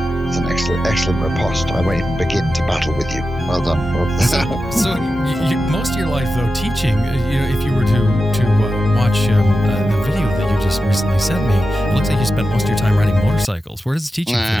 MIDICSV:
0, 0, Header, 1, 2, 480
1, 0, Start_track
1, 0, Key_signature, -4, "minor"
1, 0, Tempo, 521739
1, 1195, Time_signature, 4, 2, 24, 8
1, 4084, Tempo, 538117
1, 6964, Key_signature, -4, "major"
1, 6964, Tempo, 524934
1, 12252, End_track
2, 0, Start_track
2, 0, Title_t, "Pipe organ"
2, 0, Program_c, 0, 19
2, 0, Note_on_c, 0, 29, 85
2, 0, Note_on_c, 0, 41, 74
2, 81, Note_on_c, 0, 67, 62
2, 217, Note_off_c, 0, 29, 0
2, 217, Note_off_c, 0, 41, 0
2, 223, Note_off_c, 0, 67, 0
2, 236, Note_on_c, 0, 29, 65
2, 236, Note_on_c, 0, 41, 64
2, 237, Note_on_c, 0, 79, 79
2, 380, Note_off_c, 0, 79, 0
2, 395, Note_on_c, 0, 73, 70
2, 538, Note_off_c, 0, 73, 0
2, 552, Note_on_c, 0, 82, 74
2, 696, Note_off_c, 0, 82, 0
2, 709, Note_on_c, 0, 73, 71
2, 854, Note_off_c, 0, 73, 0
2, 869, Note_on_c, 0, 79, 69
2, 1014, Note_off_c, 0, 79, 0
2, 1035, Note_on_c, 0, 67, 64
2, 1163, Note_off_c, 0, 29, 0
2, 1163, Note_off_c, 0, 41, 0
2, 1171, Note_off_c, 0, 67, 0
2, 1190, Note_on_c, 0, 79, 90
2, 1191, Note_on_c, 0, 40, 83
2, 1195, Note_on_c, 0, 28, 82
2, 1335, Note_off_c, 0, 79, 0
2, 1357, Note_on_c, 0, 72, 73
2, 1499, Note_off_c, 0, 72, 0
2, 1517, Note_on_c, 0, 79, 65
2, 1659, Note_off_c, 0, 79, 0
2, 1677, Note_on_c, 0, 72, 77
2, 1820, Note_off_c, 0, 72, 0
2, 1839, Note_on_c, 0, 79, 66
2, 1981, Note_off_c, 0, 79, 0
2, 2002, Note_on_c, 0, 67, 67
2, 2143, Note_off_c, 0, 28, 0
2, 2143, Note_off_c, 0, 67, 0
2, 2146, Note_off_c, 0, 40, 0
2, 2161, Note_on_c, 0, 28, 64
2, 2164, Note_on_c, 0, 40, 65
2, 2166, Note_on_c, 0, 79, 71
2, 2305, Note_off_c, 0, 79, 0
2, 2317, Note_on_c, 0, 72, 72
2, 2460, Note_off_c, 0, 72, 0
2, 2477, Note_on_c, 0, 79, 71
2, 2620, Note_off_c, 0, 79, 0
2, 2644, Note_on_c, 0, 72, 68
2, 2784, Note_off_c, 0, 72, 0
2, 2798, Note_on_c, 0, 79, 64
2, 2941, Note_off_c, 0, 79, 0
2, 2959, Note_on_c, 0, 67, 66
2, 3091, Note_off_c, 0, 28, 0
2, 3093, Note_off_c, 0, 40, 0
2, 3095, Note_off_c, 0, 67, 0
2, 3119, Note_on_c, 0, 29, 76
2, 3120, Note_on_c, 0, 80, 93
2, 3123, Note_on_c, 0, 41, 78
2, 3263, Note_off_c, 0, 80, 0
2, 3284, Note_on_c, 0, 72, 61
2, 3425, Note_off_c, 0, 72, 0
2, 3444, Note_on_c, 0, 77, 70
2, 3586, Note_off_c, 0, 77, 0
2, 3605, Note_on_c, 0, 72, 72
2, 3747, Note_off_c, 0, 72, 0
2, 3763, Note_on_c, 0, 80, 64
2, 3906, Note_off_c, 0, 80, 0
2, 3927, Note_on_c, 0, 68, 59
2, 4056, Note_off_c, 0, 29, 0
2, 4057, Note_off_c, 0, 41, 0
2, 4062, Note_off_c, 0, 68, 0
2, 4088, Note_on_c, 0, 80, 81
2, 4089, Note_on_c, 0, 46, 69
2, 4093, Note_on_c, 0, 34, 77
2, 4226, Note_off_c, 0, 80, 0
2, 4248, Note_on_c, 0, 73, 67
2, 4386, Note_off_c, 0, 73, 0
2, 4409, Note_on_c, 0, 77, 66
2, 4540, Note_off_c, 0, 77, 0
2, 4545, Note_off_c, 0, 46, 0
2, 4548, Note_off_c, 0, 34, 0
2, 4561, Note_on_c, 0, 79, 79
2, 4563, Note_on_c, 0, 36, 67
2, 4564, Note_on_c, 0, 48, 74
2, 4702, Note_off_c, 0, 79, 0
2, 4729, Note_on_c, 0, 72, 56
2, 4868, Note_off_c, 0, 72, 0
2, 4886, Note_on_c, 0, 76, 56
2, 5021, Note_off_c, 0, 76, 0
2, 5029, Note_off_c, 0, 36, 0
2, 5030, Note_off_c, 0, 48, 0
2, 5046, Note_on_c, 0, 29, 61
2, 5046, Note_on_c, 0, 41, 75
2, 5046, Note_on_c, 0, 80, 81
2, 5189, Note_off_c, 0, 80, 0
2, 5205, Note_on_c, 0, 72, 62
2, 5349, Note_off_c, 0, 72, 0
2, 5369, Note_on_c, 0, 77, 58
2, 5511, Note_off_c, 0, 77, 0
2, 5532, Note_on_c, 0, 72, 59
2, 5673, Note_off_c, 0, 72, 0
2, 5692, Note_on_c, 0, 80, 63
2, 5832, Note_off_c, 0, 80, 0
2, 5853, Note_on_c, 0, 68, 53
2, 5993, Note_off_c, 0, 68, 0
2, 6017, Note_on_c, 0, 80, 56
2, 6019, Note_on_c, 0, 48, 52
2, 6120, Note_off_c, 0, 48, 0
2, 6155, Note_off_c, 0, 80, 0
2, 6174, Note_on_c, 0, 72, 56
2, 6314, Note_off_c, 0, 72, 0
2, 6337, Note_on_c, 0, 77, 60
2, 6475, Note_off_c, 0, 77, 0
2, 6504, Note_on_c, 0, 72, 53
2, 6639, Note_off_c, 0, 72, 0
2, 6652, Note_on_c, 0, 80, 62
2, 6792, Note_off_c, 0, 80, 0
2, 6816, Note_on_c, 0, 68, 54
2, 6931, Note_off_c, 0, 29, 0
2, 6931, Note_off_c, 0, 41, 0
2, 6946, Note_off_c, 0, 68, 0
2, 6969, Note_on_c, 0, 32, 64
2, 6973, Note_on_c, 0, 44, 67
2, 6973, Note_on_c, 0, 75, 83
2, 7077, Note_off_c, 0, 75, 0
2, 7099, Note_on_c, 0, 60, 59
2, 7099, Note_on_c, 0, 72, 66
2, 7201, Note_off_c, 0, 60, 0
2, 7201, Note_off_c, 0, 72, 0
2, 7213, Note_on_c, 0, 68, 53
2, 7318, Note_off_c, 0, 68, 0
2, 7337, Note_on_c, 0, 51, 51
2, 7339, Note_on_c, 0, 60, 54
2, 7441, Note_off_c, 0, 51, 0
2, 7441, Note_off_c, 0, 60, 0
2, 7449, Note_on_c, 0, 75, 69
2, 7450, Note_on_c, 0, 56, 60
2, 7556, Note_off_c, 0, 75, 0
2, 7557, Note_off_c, 0, 56, 0
2, 7568, Note_on_c, 0, 55, 47
2, 7569, Note_on_c, 0, 72, 53
2, 7670, Note_off_c, 0, 55, 0
2, 7676, Note_off_c, 0, 72, 0
2, 7687, Note_on_c, 0, 68, 59
2, 7688, Note_on_c, 0, 60, 50
2, 7794, Note_off_c, 0, 68, 0
2, 7795, Note_off_c, 0, 60, 0
2, 7808, Note_on_c, 0, 75, 58
2, 7811, Note_on_c, 0, 56, 56
2, 7915, Note_off_c, 0, 75, 0
2, 7917, Note_off_c, 0, 56, 0
2, 7926, Note_on_c, 0, 72, 56
2, 7927, Note_on_c, 0, 51, 47
2, 8034, Note_off_c, 0, 72, 0
2, 8035, Note_off_c, 0, 51, 0
2, 8046, Note_on_c, 0, 60, 57
2, 8046, Note_on_c, 0, 75, 65
2, 8154, Note_off_c, 0, 60, 0
2, 8155, Note_off_c, 0, 75, 0
2, 8168, Note_on_c, 0, 72, 61
2, 8276, Note_off_c, 0, 72, 0
2, 8290, Note_on_c, 0, 60, 52
2, 8291, Note_on_c, 0, 68, 54
2, 8397, Note_off_c, 0, 60, 0
2, 8398, Note_off_c, 0, 68, 0
2, 8406, Note_on_c, 0, 56, 61
2, 8406, Note_on_c, 0, 75, 56
2, 8515, Note_off_c, 0, 56, 0
2, 8515, Note_off_c, 0, 75, 0
2, 8527, Note_on_c, 0, 55, 52
2, 8529, Note_on_c, 0, 72, 58
2, 8630, Note_off_c, 0, 55, 0
2, 8636, Note_off_c, 0, 72, 0
2, 8648, Note_on_c, 0, 60, 58
2, 8648, Note_on_c, 0, 68, 58
2, 8756, Note_off_c, 0, 60, 0
2, 8756, Note_off_c, 0, 68, 0
2, 8767, Note_on_c, 0, 75, 62
2, 8769, Note_on_c, 0, 56, 58
2, 8855, Note_off_c, 0, 32, 0
2, 8857, Note_off_c, 0, 44, 0
2, 8870, Note_off_c, 0, 75, 0
2, 8871, Note_off_c, 0, 56, 0
2, 8890, Note_on_c, 0, 43, 73
2, 8891, Note_on_c, 0, 31, 66
2, 8891, Note_on_c, 0, 75, 81
2, 8998, Note_off_c, 0, 75, 0
2, 9007, Note_on_c, 0, 73, 65
2, 9008, Note_on_c, 0, 63, 63
2, 9116, Note_off_c, 0, 63, 0
2, 9116, Note_off_c, 0, 73, 0
2, 9125, Note_on_c, 0, 70, 57
2, 9235, Note_off_c, 0, 70, 0
2, 9246, Note_on_c, 0, 55, 59
2, 9250, Note_on_c, 0, 63, 52
2, 9356, Note_off_c, 0, 55, 0
2, 9358, Note_off_c, 0, 63, 0
2, 9367, Note_on_c, 0, 75, 68
2, 9369, Note_on_c, 0, 58, 59
2, 9477, Note_off_c, 0, 58, 0
2, 9477, Note_off_c, 0, 75, 0
2, 9484, Note_on_c, 0, 56, 49
2, 9485, Note_on_c, 0, 73, 63
2, 9590, Note_off_c, 0, 56, 0
2, 9595, Note_off_c, 0, 73, 0
2, 9607, Note_on_c, 0, 70, 53
2, 9611, Note_on_c, 0, 63, 60
2, 9717, Note_off_c, 0, 70, 0
2, 9719, Note_off_c, 0, 63, 0
2, 9726, Note_on_c, 0, 58, 59
2, 9727, Note_on_c, 0, 75, 67
2, 9829, Note_off_c, 0, 31, 0
2, 9830, Note_off_c, 0, 43, 0
2, 9836, Note_off_c, 0, 58, 0
2, 9837, Note_off_c, 0, 75, 0
2, 9844, Note_on_c, 0, 73, 69
2, 9847, Note_on_c, 0, 31, 60
2, 9848, Note_on_c, 0, 43, 66
2, 9955, Note_off_c, 0, 73, 0
2, 9969, Note_on_c, 0, 63, 55
2, 9969, Note_on_c, 0, 75, 63
2, 10078, Note_off_c, 0, 63, 0
2, 10078, Note_off_c, 0, 75, 0
2, 10086, Note_on_c, 0, 73, 70
2, 10196, Note_off_c, 0, 73, 0
2, 10208, Note_on_c, 0, 63, 55
2, 10208, Note_on_c, 0, 70, 62
2, 10318, Note_off_c, 0, 63, 0
2, 10318, Note_off_c, 0, 70, 0
2, 10326, Note_on_c, 0, 75, 67
2, 10329, Note_on_c, 0, 58, 62
2, 10437, Note_off_c, 0, 75, 0
2, 10438, Note_off_c, 0, 58, 0
2, 10447, Note_on_c, 0, 73, 64
2, 10448, Note_on_c, 0, 56, 54
2, 10553, Note_off_c, 0, 56, 0
2, 10557, Note_off_c, 0, 73, 0
2, 10572, Note_on_c, 0, 63, 64
2, 10575, Note_on_c, 0, 70, 63
2, 10680, Note_off_c, 0, 63, 0
2, 10682, Note_off_c, 0, 70, 0
2, 10689, Note_on_c, 0, 58, 65
2, 10690, Note_on_c, 0, 75, 61
2, 10782, Note_off_c, 0, 31, 0
2, 10782, Note_off_c, 0, 43, 0
2, 10787, Note_off_c, 0, 75, 0
2, 10793, Note_off_c, 0, 58, 0
2, 10803, Note_on_c, 0, 32, 82
2, 10805, Note_on_c, 0, 44, 76
2, 10805, Note_on_c, 0, 75, 95
2, 10915, Note_off_c, 0, 75, 0
2, 10922, Note_on_c, 0, 72, 69
2, 11033, Note_off_c, 0, 72, 0
2, 11040, Note_on_c, 0, 68, 67
2, 11152, Note_off_c, 0, 68, 0
2, 11166, Note_on_c, 0, 51, 61
2, 11274, Note_off_c, 0, 51, 0
2, 11282, Note_on_c, 0, 56, 76
2, 11284, Note_on_c, 0, 75, 77
2, 11392, Note_off_c, 0, 56, 0
2, 11393, Note_off_c, 0, 75, 0
2, 11399, Note_on_c, 0, 55, 56
2, 11402, Note_on_c, 0, 72, 67
2, 11504, Note_off_c, 0, 55, 0
2, 11511, Note_off_c, 0, 72, 0
2, 11522, Note_on_c, 0, 68, 61
2, 11630, Note_off_c, 0, 68, 0
2, 11636, Note_on_c, 0, 75, 67
2, 11639, Note_on_c, 0, 56, 61
2, 11746, Note_off_c, 0, 75, 0
2, 11748, Note_off_c, 0, 56, 0
2, 11753, Note_on_c, 0, 51, 61
2, 11759, Note_on_c, 0, 72, 62
2, 11865, Note_off_c, 0, 51, 0
2, 11868, Note_off_c, 0, 72, 0
2, 11871, Note_on_c, 0, 75, 70
2, 11984, Note_off_c, 0, 75, 0
2, 11990, Note_on_c, 0, 72, 79
2, 12103, Note_off_c, 0, 72, 0
2, 12107, Note_on_c, 0, 68, 68
2, 12220, Note_off_c, 0, 68, 0
2, 12252, Note_off_c, 0, 32, 0
2, 12252, Note_off_c, 0, 44, 0
2, 12252, End_track
0, 0, End_of_file